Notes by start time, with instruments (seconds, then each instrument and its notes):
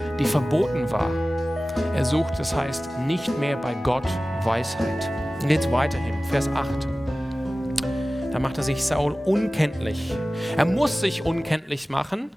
Already playing: fingered electric bass D#2, grand piano D#3 B3 D#4 G#4 B4, steel-string acoustic guitar D#3 G#3 B3 D#4, soft synth lead G#4, woodwind section B4 D#5 G#5 D#6
0.06 ride
0.23 fingered electric bass G#1, grand piano B3 D#4 G#4, snare, ride, tambourine
0.61 fingered electric bass B1, soft synth lead B4, ride, tambourine
0.99 fingered electric bass E2, steel-string acoustic guitar E3 B3 E4, grand piano E3, woodwind section E4, soft synth lead B4, kick, ride, tambourine
1.04 steel-string acoustic guitar G#4
1.38 ride, tambourine
1.56 soft synth lead D#5
1.75 fingered electric bass E2, grand piano B3 E4 G#4, snare, ride, tambourine
2.14 soft synth lead E5, ride
2.33 kick
2.51 steel-string acoustic guitar E3 B3 E4 G#4, grand piano B3 E4 G#4, kick, ride, tambourine
2.90 ride, tambourine
3.09 ride
3.28 grand piano B3 E4 G#4, snare, ride, tambourine
3.65 steel-string acoustic guitar B3 E4 G#4, soft synth lead F#5, ride, tambourine
3.85 kick
4.03 steel-string acoustic guitar F#2 C#3 E3 A3 C#4 F#4, fingered electric bass F#2, grand piano F#3, woodwind section C#5 F#5 A5, soft synth lead E5, kick, ride, tambourine
4.42 ride, tambourine
4.79 fingered electric bass F#2, grand piano E4 F#4 A4, soft synth lead C#5, snare, ride, tambourine
4.98 soft synth lead E5, ride
5.17 steel-string acoustic guitar E3 A3 C#4 F#4, kick, ride
5.55 fingered electric bass E2, steel-string acoustic guitar E3 B3 C#4 G#4, grand piano E3, soft synth lead C#5, woodwind section G#5 B5, ride, tambourine
5.93 fingered electric bass E2, kick, ride, tambourine
6.13 ride
6.31 fingered electric bass C#2, grand piano C#4 E4 G#4, high tom, tambourine
6.68 fingered electric bass C#2, steel-string acoustic guitar B3 C#4 G#4, mid tom, tambourine
6.88 floor tom
7.06 fingered electric bass C2, steel-string acoustic guitar C3 E3 C4, grand piano C3, soft synth lead C5, kick, crash
7.10 steel-string acoustic guitar D4 G4
7.45 grand piano G3, closed hi-hat
7.64 fingered electric bass B1
7.83 fingered electric bass C2, grand piano C4, soft synth lead D5, cross-stick, closed hi-hat
8.21 grand piano E4, closed hi-hat
8.40 kick
8.58 fingered electric bass C2, steel-string acoustic guitar E3 C4 D4 G4, grand piano G4, soft synth lead D5, closed hi-hat
8.78 closed hi-hat
8.97 kick, closed hi-hat
9.35 grand piano E4, soft synth lead C5, cross-stick, closed hi-hat
9.72 fingered electric bass E1, steel-string acoustic guitar C4 D4 G4, closed hi-hat
10.09 fingered electric bass A1, steel-string acoustic guitar A2 E3 A3 C4, grand piano A3, soft synth lead B4, kick, closed hi-hat
10.13 steel-string acoustic guitar E4 A4
10.49 grand piano E4, closed hi-hat
10.68 fingered electric bass B1
10.86 fingered electric bass A1, grand piano A4, soft synth lead C5, cross-stick, closed hi-hat
11.25 grand piano E4, kick, closed hi-hat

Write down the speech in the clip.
die verboten war. Er sucht, das heißt, nicht mehr bei Gott Weisheit. Geht weiterhin, Vers 8. Da macht er sich Saul unkenntlich. Er muss sich unkenntlich machen,